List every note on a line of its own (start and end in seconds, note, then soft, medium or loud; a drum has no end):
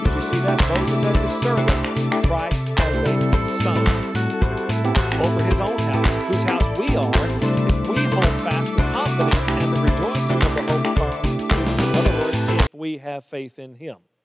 0.00 0.45 G3 loud
0.00 0.44 A3 medium
0.00 0.44 D4 medium
0.00 0.45 E4 medium
0.00 12.02 A4 medium
0.00 3.29 E5 medium
0.00 3.29 D6 medium
0.05 0.17 C2 loud
0.05 0.33 D4 medium
0.05 0.33 E4 medium
0.05 0.63 F#4 loud
0.05 0.33 A4 medium
0.05 0.33 C5 medium
0.05 kick loud
0.05 closed hi-hat medium
0.21 closed hi-hat soft
0.33 0.54 C3 medium
0.33 open hi-hat loud
0.47 0.54 A3 loud
0.47 0.55 D4 medium
0.47 0.55 E4 medium
0.47 0.55 G4 loud
0.47 closed hi-hat soft
0.60 0.82 C2 medium
0.60 0.82 D4 medium
0.60 0.82 E4 medium
0.60 0.87 E4 medium
0.60 0.82 A4 medium
0.60 0.82 C5 loud
0.60 kick loud
0.60 clap loud
0.60 closed hi-hat medium
0.75 1.53 A3 medium
0.75 1.54 D4 medium
0.75 1.54 E4 medium
0.75 1.54 G4 medium
0.75 finger snap medium
0.75 closed hi-hat soft
0.87 0.99 C3 loud
0.87 1.93 E4 medium
0.87 open hi-hat medium
1.03 1.12 C3 loud
1.03 muted clean electric guitar stroke soft
1.03 closed hi-hat soft
1.15 1.26 C2 medium
1.15 1.36 D4 loud
1.15 1.36 E4 medium
1.15 1.36 A4 medium
1.15 1.36 C5 loud
1.15 kick loud
1.15 closed hi-hat medium
1.30 closed hi-hat soft
1.42 1.53 C3 medium
1.42 open hi-hat loud
1.57 1.66 C3 loud
1.57 2.08 A3 medium
1.57 2.08 D4 medium
1.57 1.91 D4 medium
1.57 2.08 E4 medium
1.57 1.91 E4 medium
1.57 2.09 G4 medium
1.57 1.91 A4 medium
1.57 1.91 C5 medium
1.57 closed hi-hat soft
1.69 1.81 C2 medium
1.69 kick loud
1.69 clap loud
1.69 closed hi-hat medium
1.85 finger snap medium
1.85 closed hi-hat soft
1.96 2.08 C3 medium
1.96 open hi-hat medium
2.11 2.18 A3 medium
2.11 2.18 D4 medium
2.11 2.18 E4 medium
2.11 2.19 G4 loud
2.11 finger snap medium
2.11 closed hi-hat soft
2.23 2.36 C2 loud
2.23 2.51 D4 medium
2.23 2.51 E4 medium
2.23 2.51 A4 medium
2.23 2.51 D5 medium
2.23 kick loud
2.23 closed hi-hat medium
2.39 closed hi-hat soft
2.51 2.73 C3 medium
2.51 kick medium
2.51 open hi-hat loud
2.66 closed hi-hat soft
2.78 3.00 C2 medium
2.78 3.00 D4 medium
2.78 3.00 E4 medium
2.78 3.00 A4 medium
2.78 3.08 C5 loud
2.78 3.00 C5 medium
2.78 kick loud
2.78 clap loud
2.78 closed hi-hat medium
2.93 3.03 A3 medium
2.93 3.03 D4 medium
2.93 3.03 E4 medium
2.93 3.03 G4 medium
2.93 closed hi-hat soft
3.06 3.17 C3 medium
3.06 4.82 G3 loud
3.06 4.81 C4 medium
3.06 4.81 E4 medium
3.06 4.15 A4 loud
3.06 open hi-hat medium
3.21 3.30 C3 loud
3.21 muted clean electric guitar stroke soft
3.21 closed hi-hat soft
3.33 3.44 A1 medium
3.33 3.54 E4 loud
3.33 3.54 G4 medium
3.33 3.54 A4 loud
3.33 3.55 C5 loud
3.33 7.38 A5 medium
3.33 kick loud
3.33 closed hi-hat medium
3.48 closed hi-hat soft
3.60 3.72 A2 medium
3.60 open hi-hat loud
3.75 3.84 A2 loud
3.75 4.09 E4 medium
3.75 4.09 G4 medium
3.75 4.09 A4 medium
3.75 4.09 C5 medium
3.75 closed hi-hat soft
3.87 3.99 A1 medium
3.87 kick loud
3.87 clap loud
3.87 closed hi-hat medium
4.03 closed hi-hat soft
4.15 4.26 A2 medium
4.15 4.72 F#4 loud
4.15 open hi-hat medium
4.30 closed hi-hat soft
4.42 4.54 A1 loud
4.42 4.69 E4 medium
4.42 4.69 G4 medium
4.42 4.69 A4 medium
4.42 4.69 C5 loud
4.42 kick loud
4.42 closed hi-hat medium
4.57 closed hi-hat soft
4.69 4.91 A2 medium
4.69 4.97 E4 medium
4.69 open hi-hat loud
4.84 4.91 B3 medium
4.84 4.91 C4 medium
4.84 4.91 E4 medium
4.84 4.91 G4 loud
4.84 closed hi-hat soft
4.96 5.18 A1 medium
4.96 5.18 E4 medium
4.96 5.26 F#4 loud
4.96 5.18 G4 medium
4.96 5.18 A4 medium
4.96 5.18 C5 loud
4.96 kick loud
4.96 clap loud
4.96 closed hi-hat medium
5.12 5.90 C4 medium
5.12 5.90 E4 medium
5.12 5.91 G4 medium
5.12 finger snap medium
5.12 closed hi-hat soft
5.24 5.35 A2 medium
5.24 7.42 E4 loud
5.24 open hi-hat medium
5.39 5.48 A2 loud
5.39 muted clean electric guitar stroke soft
5.39 closed hi-hat soft
5.51 5.63 A1 loud
5.51 5.72 E4 medium
5.51 5.72 G4 loud
5.51 5.73 A4 loud
5.51 5.73 C5 loud
5.51 kick loud
5.51 closed hi-hat medium
5.66 closed hi-hat soft
5.78 5.90 A2 medium
5.78 open hi-hat loud
5.93 6.03 A2 loud
5.93 6.45 C4 medium
5.93 6.27 E4 medium
5.93 6.45 E4 medium
5.93 6.27 G4 medium
5.93 6.45 G4 medium
5.93 6.27 A4 medium
5.93 6.27 B4 medium
5.93 closed hi-hat soft
6.05 6.17 A1 medium
6.05 kick loud
6.05 clap loud
6.05 closed hi-hat medium
6.21 closed hi-hat soft
6.33 6.44 A2 medium
6.33 open hi-hat medium
6.48 6.55 B3 loud
6.48 6.55 C4 medium
6.48 6.55 E4 medium
6.48 6.55 G4 loud
6.48 finger snap medium
6.48 closed hi-hat soft
6.60 6.72 A1 loud
6.60 6.87 E4 medium
6.60 6.88 G4 medium
6.60 6.88 A4 medium
6.60 6.88 D5 loud
6.60 kick loud
6.60 closed hi-hat medium
6.75 closed hi-hat soft
6.87 7.09 A2 medium
6.87 7.39 B3 medium
6.87 7.39 C4 medium
6.87 7.40 E4 medium
6.87 7.40 G4 medium
6.87 kick medium
6.87 open hi-hat loud
7.03 closed hi-hat soft
7.14 7.36 A1 medium
7.14 7.36 E4 medium
7.14 7.36 G4 medium
7.14 7.36 A4 medium
7.14 7.36 C5 loud
7.14 kick loud
7.14 clap loud
7.14 closed hi-hat medium
7.30 closed hi-hat soft
7.41 7.54 C3 medium
7.41 9.18 G3 loud
7.41 9.17 A3 medium
7.41 9.17 D4 medium
7.41 7.97 D4 medium
7.41 7.97 E4 medium
7.41 9.18 E4 medium
7.41 7.97 A4 medium
7.41 7.97 C5 loud
7.41 12.02 E5 medium
7.41 12.02 D6 loud
7.41 open hi-hat medium
7.57 7.66 C3 loud
7.57 closed hi-hat soft
7.69 7.81 C2 loud
7.69 kick loud
7.69 closed hi-hat medium
7.85 closed hi-hat soft
7.96 8.08 C3 medium
7.96 8.26 C5 loud
7.96 open hi-hat loud
8.12 8.21 C3 loud
8.12 8.45 D4 medium
8.12 8.45 E4 medium
8.12 8.45 A4 medium
8.12 8.45 C5 loud
8.12 closed hi-hat soft
8.23 8.36 C2 loud
8.23 8.81 A4 loud
8.23 kick loud
8.23 clap loud
8.23 closed hi-hat medium
8.39 closed hi-hat soft
8.51 8.63 C3 medium
8.51 open hi-hat medium
8.66 closed hi-hat soft
8.78 8.90 C2 loud
8.78 9.06 D4 medium
8.78 9.06 E4 medium
8.78 9.35 F#4 loud
8.78 9.06 A4 medium
8.78 9.06 C5 loud
8.78 kick loud
8.78 closed hi-hat medium
8.94 closed hi-hat soft
9.06 9.27 C3 medium
9.06 open hi-hat medium
9.20 9.27 A3 loud
9.20 9.27 D4 medium
9.20 9.27 E4 medium
9.20 9.27 G4 loud
9.20 closed hi-hat soft
9.32 9.54 C2 medium
9.32 9.54 D4 medium
9.32 9.61 E4 medium
9.32 9.54 E4 medium
9.32 9.54 A4 medium
9.32 9.54 C5 medium
9.32 kick loud
9.32 clap loud
9.32 closed hi-hat medium
9.47 10.26 A3 medium
9.47 10.26 D4 medium
9.47 10.26 E4 medium
9.47 10.27 G4 medium
9.47 finger snap medium
9.47 closed hi-hat soft
9.60 9.72 C3 medium
9.60 10.66 E4 medium
9.60 open hi-hat medium
9.76 9.85 C3 loud
9.76 muted clean electric guitar stroke soft
9.76 closed hi-hat soft
9.87 9.99 C2 loud
9.87 10.09 D4 loud
9.87 10.09 E4 medium
9.87 10.09 A4 loud
9.87 10.09 C5 loud
9.87 kick loud
9.87 closed hi-hat medium
10.03 closed hi-hat soft
10.15 10.26 C3 medium
10.15 open hi-hat loud
10.29 10.39 C3 loud
10.29 10.81 A3 medium
10.29 10.63 D4 loud
10.29 10.81 D4 medium
10.29 10.81 E4 medium
10.29 10.63 E4 medium
10.29 10.81 G4 medium
10.29 10.63 A4 medium
10.29 10.63 C5 medium
10.29 closed hi-hat soft
10.42 10.54 C2 medium
10.42 kick loud
10.42 clap loud
10.42 closed hi-hat medium
10.58 finger snap medium
10.58 closed hi-hat soft
10.69 10.81 C3 medium
10.69 clap soft
10.69 open hi-hat medium
10.84 10.91 A3 medium
10.84 10.91 D4 medium
10.84 10.91 E4 medium
10.84 10.91 G4 loud
10.84 finger snap medium
10.84 closed hi-hat soft
10.96 11.08 C2 medium
10.96 11.24 D4 medium
10.96 11.24 E4 medium
10.96 11.24 A4 medium
10.96 11.24 C5 loud
10.96 kick loud
10.96 closed hi-hat medium
11.12 closed hi-hat soft
11.24 11.35 C3 loud
11.24 11.75 A3 medium
11.24 11.76 D4 medium
11.24 11.76 E4 medium
11.24 11.76 G4 medium
11.24 kick medium
11.24 open hi-hat loud
11.39 muted picked electric bass stroke soft
11.39 closed hi-hat soft
11.51 11.80 C2 medium
11.51 11.72 D4 medium
11.51 11.72 E4 medium
11.51 11.80 G4 loud
11.51 11.73 A4 medium
11.51 11.73 C5 loud
11.51 kick loud
11.51 snare medium
11.51 clap loud
11.51 closed hi-hat medium
11.67 snare medium
11.67 closed hi-hat soft
11.78 11.90 C3 medium
11.78 12.67 C4 medium
11.78 12.67 E4 medium
11.78 12.67 G4 medium
11.78 12.60 B4 loud
11.78 snare medium
11.78 open hi-hat medium
11.94 12.03 C3 medium
11.94 muted clean electric guitar stroke soft
11.94 snare medium
11.94 closed hi-hat soft
12.05 12.17 A1 medium
12.05 12.27 E4 loud
12.05 12.27 G4 loud
12.05 12.27 A4 loud
12.05 12.67 A4 medium
12.05 12.27 C5 loud
12.05 12.67 G5 medium
12.05 12.67 A5 loud
12.05 kick loud
12.05 closed hi-hat medium
12.05 crash medium
12.21 closed hi-hat soft
12.33 12.45 A2 medium
12.33 open hi-hat loud
12.48 12.57 A2 loud
12.48 12.67 E4 medium
12.48 12.67 G4 medium
12.48 12.67 A4 medium
12.48 12.67 C5 loud
12.48 closed hi-hat soft
12.60 12.67 A1 medium
12.60 kick loud
12.60 clap loud
12.60 closed hi-hat medium